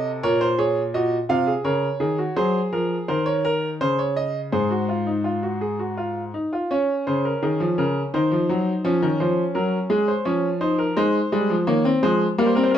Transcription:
Already playing: C3 A4 D#5
0.23 A#2 A#4 C#5
0.41 C5
0.58 G#4 C#5
0.94 A#2 F#4 D#5
1.29 C3 F4 F5
1.47 G#4
1.64 C#3 A#4 C#5
2.00 D#3 G#4
2.18 F#4
2.36 F#3 G#4 C5
2.73 F3 A#4
3.08 D#3 A#4 C5
3.26 C#5
3.45 A#4
3.81 C#3 C5
3.99 C#5
4.17 D#5
4.52 G#2 G#4 C5
4.71 F#4
4.89 F4
5.07 D#4
5.24 F4
5.43 F#4
5.61 G#4
5.79 F#4
5.97 F4
6.34 D#4
6.53 F4
6.71 C#4 C#5
7.07 C#3 C5
7.25 A#4
7.42 D#3 G#4
7.60 F3
7.78 C#3 A#4
8.14 D#3 D#4 C5
8.32 F3
8.49 F#3
8.85 F3 C#4 C#5
9.02 D#3
9.20 F3 C5
9.55 F#3 A#4
9.90 G#3 G#4
10.08 C5
10.25 F3 C#4 C#5
10.61 D#4 C5
10.79 A#4
10.97 G#3 D#4 C5
11.32 G3 G#3
11.50 F3
11.67 D#3 A#3 C#5
11.85 C4
12.03 F3 G#3 C5
12.38 G3 A#3 A#4
12.46 C5
12.55 C4 A#4
12.63 C5
12.71 A#4

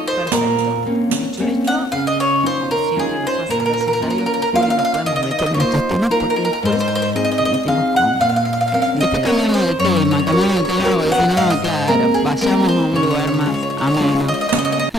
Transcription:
Already playing: D#4 F4 A4
0.07 C5
0.27 C5
0.32 A#2 A#4, riq
0.59 riq
0.86 A#3 C4 C#4
1.11 riq
1.37 A#3 C4 C#4, riq
1.64 F#5, riq
1.92 C#3 F5
2.07 D#5
2.20 C#5
2.43 C#4 D#4 F4 C5
2.71 A#4
2.96 C#4 D#4 F4 G#4
3.27 C5
3.49 A#2 A#4
3.60 A#4
3.66 A#4
3.73 A#4
3.81 A#4
3.88 A#4
3.93 A#4
4.01 A#3 C#4 F4 A#4
4.10 A#4
4.18 A#4
4.26 A#4
4.34 A#4
4.42 A#4
4.53 A#3 C#4 F4 F5
4.63 F5
4.70 F5
4.79 F5
4.85 F5
4.94 F5
5.06 D#3 D#5
5.16 D#5
5.23 D#5
5.31 D#5
5.39 D#5
5.46 D#5
5.54 A#3 D#4 F4 C#5
5.60 C5
6.10 A#3 D#4 F4 A#4
6.20 A#4
6.30 A#4
6.36 A#4
6.45 A#4
6.53 A#4
6.63 G#2 C5
6.72 C5
6.80 C5
6.88 C5
6.95 C5
7.02 C5
7.15 C4 D#4 G#4 D#5
7.24 D#5
7.31 D#5
7.38 D#5
7.45 D#5
7.54 D#5
7.67 C4 D#4 G#4 F5
7.96 F#5
8.20 A#2 F5
8.29 F5
8.36 F5
8.45 F5
8.53 F5
8.61 F5
8.68 F5
8.72 C4 C#4 A#4 F5
8.82 F5
9.01 D#5
9.25 C4 C#4 A#4 C#5
9.54 C5
9.79 F#2 C#5
9.89 C#5
9.96 C#5
10.05 C#5
10.11 C#5
10.19 C#5
10.27 C#5
10.31 C#4 F#4 A#4 C#5
10.41 C#5
10.49 C#5
10.57 C#5
10.65 C#5
10.70 C#5
10.77 C#5
10.83 C#4 F#4 A#4 C#5
10.91 C#5
11.12 F#5
11.36 G#2 F5
11.50 D#5
11.64 C5
11.88 G#3 A#3 C4 A#4
12.14 G#4
12.41 G#3 A#3 C4 A#4
12.69 C5
12.93 C#3 C#5
13.03 C#5
13.11 C#5
13.19 C#5
13.27 C#5
13.34 C#5
13.41 C#5
13.46 G#3 C#4 F4 C#5
13.54 C#5
13.63 C#5
13.70 C#5
13.78 C#5
13.87 C#5
13.94 C#5
14.00 G#3 C#4 F4 C#5
14.09 C#5
14.28 D#5
14.34 D#5
14.41 D#5
14.49 D#5, riq
14.53 C#3
14.59 D#5
14.65 D#5
14.72 D#5
14.79 D#5

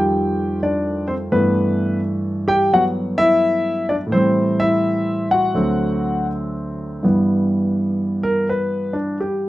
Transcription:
Already playing: F2 D#3 G3 A3 F4 G4 G5
0.63 D4 D5
1.08 C4 C5
1.32 G2 E3 A3 B3 B4
2.48 G4 G5
2.72 F#3 B3 F#4 F#5
3.18 E4 E5
3.89 D4 D5
4.07 A2 E3
4.12 G3 C4 C5
4.18 C4
4.60 E4 E5
5.31 F#4 F#5
5.54 D2 D3 F#3 C4
7.03 G2 E3 G3 B3
8.23 A#4
8.49 B4
8.93 D4
9.20 G4

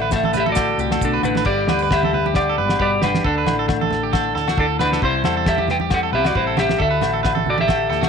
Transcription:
Already playing: A1 D3 E4 A4 E5
0.02 B4
0.11 A3 E4 A4, muted clean electric guitar stroke, kick, snare, low agogo, maracas
0.16 E5
0.24 A4, high conga
0.33 D4 G4 B4, snare, low conga, maracas
0.40 E5
0.46 F#4 A4, high conga
0.52 E4 D5, low agogo, maracas
0.56 A4, kick, snare
0.78 C2 A2 E4 G4, maracas
0.91 A4, snare, low conga, low agogo
1.00 B1 D4 E4, kick, maracas
1.05 A4
1.13 B4
1.22 A1 D4 B4, muted clean electric guitar stroke, low conga, low agogo, maracas
1.35 B4, snare, high conga
1.45 G1 G2 B3 G4 D5, kick, crash
1.67 D2 E4 B4, snare, high conga, low agogo
1.79 G4 B4
1.90 D3 G4 E5, kick, snare, low agogo
2.03 A4, high conga
2.13 B4, low conga
2.26 G4, high conga
2.34 D4 G4 D5, kick, snare, low agogo
2.49 A4
2.57 G1 G2 B4
2.69 snare, low agogo
2.79 G1 B2 G4 B4 D5, kick
3.02 D4 G4 B4, snare, low conga, low agogo
3.14 snare, high conga
3.24 D2 D3 D4 A4, kick
3.38 B4
3.45 A1 E4, snare, high conga, low agogo
3.59 A4
3.68 A3, muted clean electric guitar stroke, kick, snare, low agogo
3.81 A4, high conga
3.91 snare, low conga
4.03 G4
4.13 E4 A4, kick, snare, low agogo
4.34 D2 A2 A4, snare
4.48 F#4, snare, low agogo
4.57 D2 D4 A4, kick
4.79 D4 B4, snare, low conga, low agogo
4.93 A4, snare
5.02 C2 C3 G3 E4 C5, kick
5.24 E2 G4 A4, snare, high conga, low agogo
5.37 A4
5.45 E3 G4 E5, kick, snare, low agogo
5.58 G4, high conga
5.68 B4 G5, snare, low conga
5.80 G4, high conga
5.90 C4 A4 F#5, kick, snare, low agogo
6.03 A4
6.12 C2 C3 G4 B4 E5
6.24 F#4 D5, snare, low agogo
6.35 A1 E4 B4 C5, kick
6.47 A4
6.57 G4 E5, snare, low conga, low agogo
6.69 snare, high conga
6.78 D2 D3 F#4 A4 E5, kick
6.91 B4
7.01 A1, muted steel-string acoustic guitar stroke, snare, high conga, low agogo
7.13 A4
7.23 D4 B4, kick, snare, low agogo
7.35 A4, high conga
7.46 F#4 D5, low conga
7.58 G4 E5, high conga
7.68 A4, kick, snare, high conga, low agogo
7.90 D2 A2 A4, snare
8.01 F#4, snare, low conga, low agogo

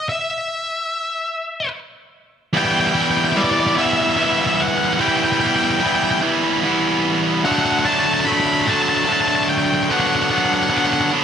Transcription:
0.09 E5
2.53 E3 G3 B3 E4 G5
2.65 G5
2.71 G5
2.80 G5
2.87 G5
2.94 G3 B3 E4 G5
3.02 G5
3.11 G5
3.17 G5
3.25 G5
3.32 E3 G3 B3 G5
3.37 E4 D5
3.44 D5
3.52 D5
3.60 D5
3.67 D5
3.76 E3 G3 B3 E4 E5
3.86 E5
3.93 E5
4.02 E5
4.09 E5
4.16 E3 G3 B3 E4 E5
4.24 E5
4.33 E5
4.41 E5
4.47 E5
4.55 E5
4.60 F#5
4.68 F#5
4.78 F#5
4.85 F#5
4.93 F#5
4.99 E3 G3 B3 E4 G5
5.08 G5
5.17 G5
5.24 G5
5.33 G5
5.40 G3 B3 E4 G5
5.47 G5
5.56 G5
5.64 G5
5.70 G5
5.80 E3 G3 B3 E4 G5
5.87 G5
5.95 G5
6.04 G5
6.11 G5
6.22 E3 G3 B3 E4
6.63 E3 G3 B3 E4
7.45 D3 F#3 A3 D4 F#5
7.52 F#5
7.59 F#5
7.66 F#5
7.72 F#5
7.79 F#5
7.85 F#3 A3 D4 A5
7.93 A5
7.99 A5
8.06 A5
8.14 A5
8.20 A5
8.25 D3 F#3 A3 D4 B5
8.33 B5
8.40 B5
8.46 B5
8.54 B5
8.61 B5
8.66 D3 F#3 A3 D4 A5
8.73 A5
8.82 A5
8.89 A5
8.97 A5
9.05 D3 F#3 A5
9.09 A3 D4 A5
9.21 A5
9.28 A5
9.35 A5
9.43 A5
9.49 G5
9.58 G5
9.66 G5
9.75 G5
9.83 G5
9.89 D3 F#3 B3 D4 F#5
10.00 F#5
10.06 F#5
10.16 F#5
10.23 F#5
10.30 F#3 B3 D4 F#5
10.38 F#5
10.46 F#5
10.54 F#5
10.63 F#5
10.70 D3 F#3 B3 D4 F#5
10.78 F#5
10.86 F#5
10.93 F#5
11.01 F#5
11.12 D3 F#3 B3 D4

